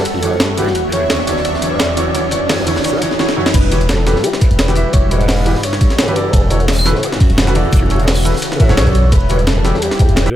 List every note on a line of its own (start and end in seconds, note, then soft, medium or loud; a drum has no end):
0.00 0.72 G3 medium
0.00 0.72 E4 medium
0.00 0.59 A4 loud
0.00 0.72 F#5 medium
0.00 0.71 C#6 medium
0.00 riser medium
0.05 closed hi-hat medium
0.05 ride medium
0.22 0.30 E3 medium
0.22 0.30 E4 medium
0.22 0.31 F#4 medium
0.22 0.31 G4 medium
0.22 0.31 C#5 medium
0.22 closed hi-hat medium
0.22 ride medium
0.40 snare loud
0.40 closed hi-hat medium
0.40 ride medium
0.57 0.65 E3 medium
0.57 0.65 E4 medium
0.57 0.94 F#4 loud
0.57 0.66 F#4 medium
0.57 0.66 G4 medium
0.57 0.66 B4 medium
0.57 closed hi-hat medium
0.57 ride medium
0.67 snare medium
0.75 3.17 E2 medium
0.75 3.17 F#3 medium
0.75 3.17 D4 medium
0.75 3.17 E5 medium
0.75 3.17 C#6 medium
0.75 closed hi-hat medium
0.75 ride medium
0.92 1.00 E3 medium
0.92 1.00 E4 medium
0.92 1.00 F#4 medium
0.92 1.29 C#5 loud
0.92 1.01 C#5 medium
0.92 closed hi-hat medium
0.92 ride medium
1.10 snare loud
1.10 closed hi-hat medium
1.10 ride medium
1.19 snare soft
1.27 1.35 E3 medium
1.27 1.35 E4 medium
1.27 1.35 F#4 medium
1.27 1.36 C#5 medium
1.27 3.19 D5 loud
1.27 snare medium
1.27 closed hi-hat medium
1.27 ride medium
1.37 snare medium
1.45 closed hi-hat medium
1.45 ride medium
1.54 snare soft
1.62 1.70 E3 medium
1.62 1.70 E4 medium
1.62 1.70 F#4 medium
1.62 1.71 C#5 medium
1.62 closed hi-hat medium
1.62 ride medium
1.79 snare loud
1.79 closed hi-hat medium
1.79 ride medium
1.97 2.05 E3 medium
1.97 2.05 E4 medium
1.97 2.05 F#4 medium
1.97 2.05 C#5 medium
1.97 closed hi-hat loud
1.97 ride medium
2.14 2.22 E3 medium
2.14 2.22 E4 medium
2.14 2.23 F#4 medium
2.14 2.23 C#5 medium
2.14 closed hi-hat medium
2.14 ride medium
2.31 2.40 E3 medium
2.31 2.40 E4 medium
2.31 2.40 F#4 medium
2.31 2.40 C#5 medium
2.31 closed hi-hat loud
2.31 ride medium
2.49 2.57 E3 medium
2.49 2.57 E4 medium
2.49 2.58 F#4 medium
2.49 2.58 C#5 medium
2.49 snare loud
2.49 closed hi-hat medium
2.49 open hi-hat medium
2.66 2.75 E3 medium
2.66 2.75 E4 medium
2.66 2.75 F#4 medium
2.66 2.75 C#5 medium
2.66 closed hi-hat loud
2.66 ride medium
2.76 snare medium
2.76 snare soft
2.84 2.92 E3 medium
2.84 2.92 E4 medium
2.84 2.92 F#4 medium
2.84 2.93 C#5 medium
2.84 closed hi-hat medium
2.84 ride medium
3.01 3.09 E3 medium
3.01 3.10 E4 medium
3.01 3.10 F#4 medium
3.01 3.10 C#5 medium
3.01 closed hi-hat medium
3.01 ride medium
3.11 snare soft
3.19 3.27 E3 medium
3.19 3.27 E4 medium
3.19 3.27 F#4 medium
3.19 3.28 C#5 medium
3.19 snare medium
3.29 snare medium
3.36 3.44 E3 medium
3.36 3.45 E4 medium
3.36 3.45 F#4 medium
3.36 3.45 C#5 medium
3.46 snare medium
3.54 4.14 E1 medium
3.54 10.30 C#3 medium
3.54 6.30 G3 medium
3.54 6.30 E4 medium
3.54 3.90 B4 loud
3.54 kick loud
3.54 closed hi-hat medium
3.54 ride medium
3.54 crash loud
3.71 3.79 E3 medium
3.71 3.79 E4 medium
3.71 3.80 F#4 medium
3.71 3.80 G4 medium
3.71 3.80 C#5 medium
3.71 closed hi-hat medium
3.71 ride medium
3.81 closed hi-hat soft
3.89 4.25 A4 loud
3.89 snare loud
3.89 closed hi-hat loud
3.89 ride medium
3.98 snare soft
4.06 4.14 E3 medium
4.06 4.14 E4 medium
4.06 4.14 F#4 medium
4.06 4.15 G4 medium
4.06 4.15 B4 loud
4.06 snare medium
4.06 snare soft
4.06 closed hi-hat medium
4.06 ride medium
4.16 snare soft
4.24 4.43 G4 medium
4.24 closed hi-hat medium
4.24 ride medium
4.33 snare soft
4.41 4.93 B4 loud
4.41 kick loud
4.41 closed hi-hat medium
4.41 ride medium
4.51 4.84 E1 medium
4.51 closed hi-hat soft
4.59 snare loud
4.59 closed hi-hat loud
4.59 ride medium
4.67 4.72 E3 medium
4.67 4.72 E4 medium
4.67 4.72 F#4 medium
4.67 4.73 G4 medium
4.67 4.73 B4 loud
4.67 snare soft
4.67 closed hi-hat soft
4.75 5.09 E3 medium
4.75 5.09 E4 medium
4.75 5.09 F#4 medium
4.75 5.09 G4 medium
4.75 5.10 E5 loud
4.75 closed hi-hat medium
4.75 ride medium
4.93 5.54 E1 medium
4.93 5.10 C#5 loud
4.93 kick loud
4.93 closed hi-hat medium
4.93 ride medium
5.10 5.19 E3 medium
5.10 5.19 E4 medium
5.10 5.19 F#4 medium
5.10 5.19 G4 medium
5.10 5.60 B4 loud
5.10 5.19 C#5 medium
5.10 closed hi-hat medium
5.10 ride medium
5.21 closed hi-hat soft
5.28 snare loud
5.28 closed hi-hat medium
5.28 open hi-hat medium
5.45 5.54 E3 medium
5.45 5.54 E4 medium
5.45 5.54 F#4 medium
5.45 5.54 G4 medium
5.45 5.54 B4 loud
5.45 closed hi-hat medium
5.45 ride medium
5.55 snare soft
5.63 6.12 C#5 loud
5.63 closed hi-hat medium
5.63 ride loud
5.73 snare medium
5.81 kick loud
5.81 closed hi-hat medium
5.81 ride medium
5.90 snare soft
5.90 closed hi-hat soft
5.98 snare loud
5.98 closed hi-hat loud
5.98 ride medium
6.07 6.12 E3 medium
6.07 6.12 E4 medium
6.07 6.12 F#4 medium
6.07 6.12 G4 medium
6.07 6.12 B4 loud
6.07 closed hi-hat soft
6.15 6.48 E3 medium
6.15 6.49 E4 medium
6.15 6.49 F#4 medium
6.15 6.49 A4 medium
6.15 6.49 D5 loud
6.15 closed hi-hat medium
6.15 ride medium
6.33 6.93 E1 medium
6.33 9.10 E3 medium
6.33 9.09 F#4 medium
6.33 kick loud
6.33 closed hi-hat medium
6.33 ride medium
6.50 6.58 E3 medium
6.50 6.58 E4 medium
6.50 6.59 F#4 medium
6.50 6.59 A4 medium
6.50 6.59 C#5 medium
6.50 closed hi-hat medium
6.50 ride medium
6.60 closed hi-hat soft
6.68 snare loud
6.68 closed hi-hat medium
6.68 ride medium
6.79 snare soft
6.85 6.93 E3 medium
6.85 6.93 E4 medium
6.85 6.94 F#4 medium
6.85 6.94 A4 medium
6.85 6.94 B4 loud
6.85 snare medium
6.85 snare soft
6.85 closed hi-hat medium
6.85 ride medium
6.95 snare soft
7.03 closed hi-hat medium
7.03 ride medium
7.12 snare soft
7.20 kick loud
7.20 closed hi-hat medium
7.20 ride medium
7.30 7.63 E1 medium
7.30 closed hi-hat soft
7.38 snare loud
7.38 closed hi-hat medium
7.38 ride medium
7.46 7.51 E3 medium
7.46 7.51 E4 medium
7.46 7.51 F#4 medium
7.46 7.52 A4 medium
7.46 7.52 B4 loud
7.46 snare soft
7.46 closed hi-hat soft
7.55 7.88 E3 medium
7.55 7.88 E4 medium
7.55 7.88 F#4 medium
7.55 7.88 A4 medium
7.55 7.89 D5 medium
7.55 closed hi-hat medium
7.55 ride medium
7.73 8.33 E1 medium
7.73 kick loud
7.73 closed hi-hat medium
7.73 ride medium
7.90 7.98 E3 medium
7.90 7.98 E4 medium
7.90 7.98 F#4 medium
7.90 7.98 A4 medium
7.90 7.98 C#5 medium
7.90 closed hi-hat medium
7.90 ride medium
8.00 closed hi-hat soft
8.07 snare loud
8.07 closed hi-hat medium
8.07 open hi-hat medium
8.24 8.33 E3 medium
8.24 8.33 E4 medium
8.24 8.33 F#4 medium
8.24 8.33 A4 medium
8.24 8.33 B4 medium
8.24 closed hi-hat medium
8.24 ride medium
8.34 snare soft
8.42 closed hi-hat medium
8.42 ride loud
8.52 snare soft
8.59 8.67 E3 medium
8.59 8.67 E4 medium
8.59 8.67 F#4 medium
8.59 8.67 A4 medium
8.59 8.67 E5 medium
8.59 kick loud
8.59 closed hi-hat medium
8.59 ride medium
8.69 8.79 D1 medium
8.69 8.84 E3 medium
8.69 8.84 E4 medium
8.69 8.84 F#4 medium
8.69 8.85 A4 medium
8.69 8.85 C#5 loud
8.69 snare soft
8.69 closed hi-hat soft
8.77 9.11 B1 medium
8.77 9.10 C#5 loud
8.77 snare loud
8.77 closed hi-hat medium
8.77 ride medium
8.86 9.11 E3 medium
8.86 9.11 E4 medium
8.86 9.11 F#4 medium
8.86 9.11 A4 medium
8.86 9.12 D5 medium
8.86 kick medium
8.86 closed hi-hat soft
8.95 closed hi-hat medium
8.95 ride medium
9.12 9.72 E1 medium
9.12 10.30 G3 medium
9.12 10.30 E4 loud
9.12 9.49 B4 loud
9.12 kick loud
9.12 closed hi-hat medium
9.12 ride medium
9.29 9.37 E3 medium
9.29 9.37 E4 medium
9.29 9.38 F#4 medium
9.29 9.38 G4 medium
9.29 9.38 C#5 medium
9.29 closed hi-hat medium
9.29 ride medium
9.39 closed hi-hat soft
9.47 9.84 A4 loud
9.47 snare loud
9.47 closed hi-hat medium
9.47 ride medium
9.56 snare soft
9.64 9.72 E3 medium
9.64 9.72 E4 medium
9.64 9.72 F#4 medium
9.64 9.73 G4 medium
9.64 9.73 B4 loud
9.64 snare medium
9.64 snare soft
9.64 closed hi-hat medium
9.64 ride medium
9.74 snare soft
9.82 10.30 G4 loud
9.82 closed hi-hat medium
9.82 ride medium
9.91 snare medium
9.91 snare soft
9.99 kick loud
9.99 closed hi-hat medium
9.99 ride medium
10.09 10.30 E1 medium
10.09 closed hi-hat soft
10.16 snare loud
10.16 closed hi-hat medium
10.16 ride medium
10.26 10.30 E3 medium
10.26 10.30 E4 medium
10.26 10.30 F#4 medium
10.26 10.30 G4 medium
10.26 snare soft
10.26 closed hi-hat soft